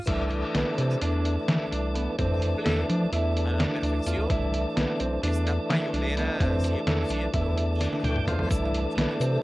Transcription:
0.06 C2 E3 A3 D4 E4, kick, closed hi-hat, crash
0.31 closed hi-hat
0.55 B1 B3, snare, closed hi-hat
0.78 C3 C4, closed hi-hat
1.00 E2 E3 A3 D4, closed hi-hat
1.25 closed hi-hat
1.48 E3 E4, snare, closed hi-hat
1.71 C2 D4, closed hi-hat
1.95 B3, closed hi-hat
2.18 F2 E3 A3 C4 D4, kick, closed hi-hat
2.42 closed hi-hat
2.66 E2 A4, snare, closed hi-hat
2.89 F3 D4, closed hi-hat
3.12 E2 E3 A3 D4 E4, closed hi-hat
3.37 closed hi-hat
3.59 D4, snare, closed hi-hat
3.82 D2 D4, closed hi-hat
4.06 E2 F4, closed hi-hat
4.18 D2
4.28 C2 E3 A3 D4 E4, kick, closed hi-hat
4.54 closed hi-hat
4.76 B1 B3, snare, closed hi-hat
5.00 B1 C4, closed hi-hat
5.22 E2 E3 A3 D4, closed hi-hat
5.47 closed hi-hat
5.70 E3 E4, snare, closed hi-hat
5.93 C2 D4, snare, closed hi-hat
6.17 B3, snare, closed hi-hat
6.38 F2 E3 A3 C4 D4, kick, closed hi-hat
6.64 closed hi-hat
6.87 E2 A4, snare, closed hi-hat
7.10 B1 D4, closed hi-hat
7.33 E2 E3 A3 D4 E4, kick, closed hi-hat
7.57 closed hi-hat
7.81 D4, snare, closed hi-hat
7.93 snare
8.03 D2 D4 G5, closed hi-hat, high tom
8.16 mid tom
8.27 E2 F4 C5, closed hi-hat, mid tom
8.38 E2, floor tom
8.49 C2 E3 A3 D4 E4, kick, closed hi-hat, shaker
8.75 closed hi-hat
8.97 B1 B3, snare, closed hi-hat
9.20 C3 C4, closed hi-hat, shaker

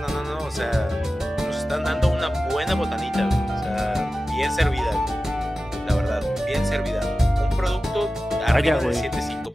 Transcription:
0.08 C#2 C#3 A3 E4 G4 A4 C#5 G5, pandeiro, maracas, surdo
0.25 A4 C#5 G5, pandeiro, maracas
0.39 G4 A4 C#5 G5, pandeiro
0.55 A3 E4 G4 A4 C#5 G5, pandeiro, maracas, surdo
0.73 E2 C#3 C#5, pandeiro, maracas, surdo
0.89 A3 E4 G4 A4 C#5 G5, pandeiro, maracas
1.04 B4, muted cavaquinho stroke, pandeiro, maracas
1.20 E2 A4 C#5 D5 G5, pandeiro, maracas, surdo
1.37 D2 D3 C4 D4 F4 A4 C5 F5, pandeiro, maracas, surdo
1.54 A4 C5 F5, pandeiro, maracas
1.69 D#5, muted cavaquinho stroke, pandeiro, surdo
1.84 A4 C5 F5, pandeiro, maracas, surdo
2.02 D2 A2 C4 F4 A4, pandeiro, maracas, surdo
2.18 A4 C5 F5, pandeiro, maracas
2.33 D4 A4 C5 F5, pandeiro, maracas
2.49 A4 C5 F5 G5, pandeiro, maracas, surdo
2.66 D#2 D#3 G3 A#3 F4 G4 D#5 F5, pandeiro, maracas, surdo
2.84 G4 D#5 F5, pandeiro, maracas
2.98 F4 G4 D#5 F5, pandeiro, maracas
3.14 G3 A#3 F4 G4 D#5 F5, pandeiro, maracas, surdo
3.31 A#1 A#2, pandeiro, maracas, surdo
3.48 G4 D#5 F5, pandeiro, maracas
3.62 G3 A#3 F4 F#5, muted cavaquinho stroke, pandeiro
3.78 A#1 G4 D#5 F5, pandeiro, maracas, surdo
3.95 D2 D3 D4 F#4 A4 D5 F#5, pandeiro, maracas, surdo
4.12 A4 D5 F#5 G5, pandeiro, maracas
4.27 A5, muted cavaquinho stroke, pandeiro, maracas, surdo
4.43 A4 D5 F#5, pandeiro, maracas, surdo
4.60 A1 A2 D4 F#4 A4 F#5, pandeiro, maracas, surdo
4.77 A4 D5 F#5 A#5, pandeiro, maracas
4.92 D4 F#4 A4 D5 F#5 A5, pandeiro
5.07 D4 F#4 A4 D5 F#5 G5, pandeiro, maracas, surdo
5.25 A1 D3 D4 F#4 A4 D5 F#5, pandeiro, maracas, surdo
5.41 A4 D5 F#5, pandeiro, maracas
5.56 D4 A4 D5 F#5, pandeiro
5.72 D4 F#4 A4 D5 F#5, pandeiro, maracas, surdo
5.90 A1 A2 D5, pandeiro, maracas, surdo
6.06 D2 A4 D5 F#5, pandeiro, maracas
6.21 C2 D4 F#4 A4 C5, muted cavaquinho stroke, pandeiro
6.36 A1 A4 D5 F#5, pandeiro, maracas, surdo
6.54 G1 G3 D4 F4 G4 A#4 D5 F5, pandeiro, maracas, surdo
6.71 A#4 D5 F5, pandeiro, maracas
6.86 D#5, muted cavaquinho stroke, pandeiro, maracas
7.01 D4 F4 A#4 D5 F5, pandeiro, maracas, surdo
7.19 G1 D3 F5, pandeiro, maracas, surdo
7.36 A#4 D5 F5, pandeiro, maracas
7.50 D4 F4 G4 A#4 D5 F5, pandeiro
7.65 A#4 D5 F5, pandeiro, maracas, surdo
7.83 A1 A3 C#4 E4 A4 C#5 E5, pandeiro, maracas, surdo
8.00 A4 C#5 E5, pandeiro, maracas
8.15 E4 A4 C#5 E5, pandeiro, maracas
8.30 C#4 E4 A4 C#5 E5, pandeiro, maracas, surdo
8.48 E2 E3 D#5, pandeiro, maracas, surdo
8.65 C#4 E4 A4 C#5 E5, pandeiro, maracas
8.79 C#5, muted cavaquinho stroke, pandeiro, maracas
8.95 C#2 A4 C#5 E5 F#5, pandeiro, maracas, surdo
9.12 D2 D3 D4 F#4 A4 D5 F#5, pandeiro, maracas, surdo
9.29 A4 D5 F#5, pandeiro, maracas

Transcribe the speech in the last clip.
no, no, no. O sea, nos están dando una buena botanita, güey. O sea, bien servida, güey. La verdad, bien servida. Un producto arriba de 7.5